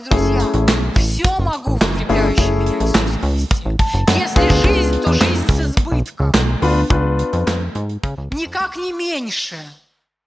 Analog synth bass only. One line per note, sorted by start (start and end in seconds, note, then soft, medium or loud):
0.11 0.44 F#1 loud
0.54 0.69 A1 loud
0.68 0.90 B1 loud
0.96 1.18 A1 medium
1.39 1.50 F#1 medium
1.67 1.78 A1 medium
1.81 2.03 F#1 medium
2.09 2.31 G1 loud
2.38 2.71 F#1 medium
2.80 2.91 A1 medium
2.95 3.17 A1 loud
3.23 3.45 C#2 loud
3.65 3.76 A1 medium
3.94 4.05 F#1 medium
4.08 4.19 F#2 loud
4.36 4.47 C#2 loud
4.50 4.61 D2 loud
4.64 4.97 C#2 loud
5.06 5.17 E2 medium
5.21 5.43 F2 medium
5.49 5.71 C#2 loud
5.92 6.02 B1 medium
6.20 6.31 C#2 medium
6.34 6.56 B1 medium
6.62 6.84 D2 medium
6.90 7.24 C#2 loud
7.33 7.44 F2 loud
7.47 7.69 F2 loud
7.75 7.97 G#2 medium
8.04 8.15 C#3 loud
8.18 8.29 C#2 medium
8.46 8.57 F2 medium
8.60 8.71 C#2 medium
8.74 8.85 B1 medium
9.03 9.14 C#2 medium